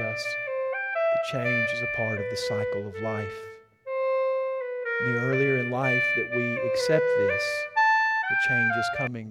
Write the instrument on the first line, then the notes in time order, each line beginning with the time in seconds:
clarinet
0.00 D5
0.24 D5
0.47 C5
0.74 G5
0.95 E5
1.22 E5
1.44 D5
1.68 D5
2.17 B4
2.41 B4
2.92 A4
3.86 C5
4.61 B4
4.85 A#4
5.32 D5
5.83 D5
6.31 D5
6.57 C5
6.80 B4
7.30 D5
7.77 A5
8.23 G5
8.70 F5
8.94 D5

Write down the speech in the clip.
us that change is a part of the cycle of life. And the earlier in life that we accept this, that change is coming,